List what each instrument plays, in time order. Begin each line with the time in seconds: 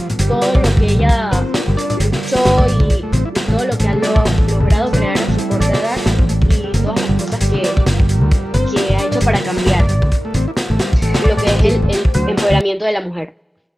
Already playing: ambient pad G3 F4 A#4
0.10 closed hi-hat, low conga
0.19 fingered electric bass G1, transistor combo organ G3, closed hi-hat
0.32 high conga
0.41 digital synth lead D5, snare, closed hi-hat
0.55 digital synth lead D5, muted fingered electric bass stroke, kick, low conga
0.64 fingered electric bass G1, snare, closed hi-hat, high conga
0.77 transistor combo organ G3, kick
0.87 transistor combo organ G3, closed hi-hat
0.99 fingered electric bass D2, transistor combo organ G3, high conga
1.09 kick, closed hi-hat
1.31 fingered electric bass G1, transistor combo organ C4, digital synth lead C5, closed hi-hat, high conga
1.54 transistor combo organ D4, snare, closed hi-hat
1.67 fingered electric bass G1, transistor combo organ G3, high conga
1.77 transistor combo organ D4, digital synth lead D5, closed hi-hat
1.90 digital synth lead D5, closed hi-hat, low conga
2.00 fingered electric bass G1, transistor combo organ G3, closed hi-hat
2.13 snare, high conga
2.23 open hi-hat
2.35 muted fingered electric bass stroke, snare
2.45 fingered electric bass G1, transistor combo organ G3, snare, closed hi-hat, high conga
2.57 transistor combo organ A#3, digital synth lead D5, kick, low conga
2.67 transistor combo organ G3, closed hi-hat
2.80 fingered electric bass D2, kick, high conga
2.90 ambient pad C4 A4, kick, closed hi-hat
3.03 transistor combo organ A3
3.12 fingered electric bass A1, transistor combo organ C4, closed hi-hat, high conga
3.25 transistor combo organ E4
3.35 snare, closed hi-hat
3.48 fingered electric bass A1, transistor combo organ A3, high conga
3.57 transistor combo organ G3, closed hi-hat
3.71 closed hi-hat, low conga
3.80 fingered electric bass A1, transistor combo organ A3, closed hi-hat
3.93 high conga
4.02 digital synth lead D5, snare, closed hi-hat
4.15 digital synth lead D5, muted fingered electric bass stroke, kick, low conga
4.25 fingered electric bass A1, snare, closed hi-hat, high conga
4.38 transistor combo organ A3, kick
4.48 transistor combo organ A3, closed hi-hat
4.60 fingered electric bass E1, transistor combo organ A3, high conga
4.70 kick, closed hi-hat
4.93 fingered electric bass A1, transistor combo organ D4, digital synth lead C5, closed hi-hat, high conga
5.15 transistor combo organ E4, snare, closed hi-hat
5.28 fingered electric bass A1, transistor combo organ A3, high conga
5.38 transistor combo organ E4, closed hi-hat
5.51 closed hi-hat, low conga
5.60 fingered electric bass A1, transistor combo organ A3, digital synth lead D5, closed hi-hat
5.73 snare, high conga
5.84 open hi-hat
5.96 muted fingered electric bass stroke, snare
6.06 fingered electric bass A1, transistor combo organ A3, snare, closed hi-hat, high conga
6.19 transistor combo organ C4, kick, low conga
6.29 transistor combo organ A3, closed hi-hat
6.41 fingered electric bass E1, kick, high conga
6.50 ambient pad F4 A#4, kick, closed hi-hat
6.64 transistor combo organ G3
6.74 fingered electric bass G1, transistor combo organ A#3, closed hi-hat, high conga
6.86 transistor combo organ D4
6.96 snare, closed hi-hat
7.09 fingered electric bass G1, transistor combo organ G3, high conga
7.19 transistor combo organ F3, closed hi-hat
7.32 closed hi-hat, low conga
7.41 fingered electric bass G1, transistor combo organ G3, closed hi-hat
7.54 high conga
7.64 digital synth lead D5, snare, closed hi-hat
7.77 digital synth lead D5, muted fingered electric bass stroke, kick, low conga
7.86 fingered electric bass G1, snare, closed hi-hat, high conga
7.99 transistor combo organ G3, kick
8.09 transistor combo organ G3, closed hi-hat
8.21 fingered electric bass D2, transistor combo organ G3, high conga
8.31 ambient pad E4, kick, closed hi-hat
8.54 fingered electric bass G1, transistor combo organ C4, digital synth lead C5, closed hi-hat, high conga
8.76 transistor combo organ D4, snare, closed hi-hat
8.89 fingered electric bass G1, transistor combo organ G3, high conga
8.98 transistor combo organ D4, digital synth lead D5, closed hi-hat
9.11 digital synth lead D5, closed hi-hat, low conga
9.21 fingered electric bass G1, transistor combo organ G3, closed hi-hat
9.34 snare, high conga
9.44 open hi-hat
9.57 muted fingered electric bass stroke, snare
9.66 fingered electric bass G1, transistor combo organ G3, snare, closed hi-hat, high conga
9.80 transistor combo organ A#3, digital synth lead D5, kick, low conga
9.89 transistor combo organ G3, closed hi-hat
10.02 fingered electric bass D2, kick, high conga
10.12 ambient pad A3 G4 C5, kick, closed hi-hat
10.25 transistor combo organ A3
10.34 fingered electric bass A1, transistor combo organ C4, closed hi-hat, high conga
10.48 transistor combo organ E4
10.57 snare, closed hi-hat
10.70 fingered electric bass A1, transistor combo organ A3, high conga
10.79 transistor combo organ G3, snare, closed hi-hat
10.92 kick, low conga
11.02 fingered electric bass A1, transistor combo organ A3, closed hi-hat
11.14 snare, closed hi-hat, high conga
11.24 digital synth lead D5, kick
11.37 digital synth lead D5, muted fingered electric bass stroke, closed hi-hat, low conga
11.47 fingered electric bass A1, snare, closed hi-hat, high conga
11.60 transistor combo organ A3, kick
11.69 transistor combo organ A3, closed hi-hat
11.82 fingered electric bass E1, transistor combo organ A3, high conga
11.92 ambient pad C4 F#4 D5, snare, closed hi-hat
12.05 kick
12.14 fingered electric bass D2, transistor combo organ F#3, digital synth lead C5, closed hi-hat, high conga
12.37 transistor combo organ A3, snare, closed hi-hat
12.50 fingered electric bass D2, transistor combo organ D3, high conga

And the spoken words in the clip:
todo lo que ella luchó y, todo lo que ha logrado crear a su corta edad y todas las cosas que, que ha hecho para cambiar lo que es el, empoderamiento de la mujer.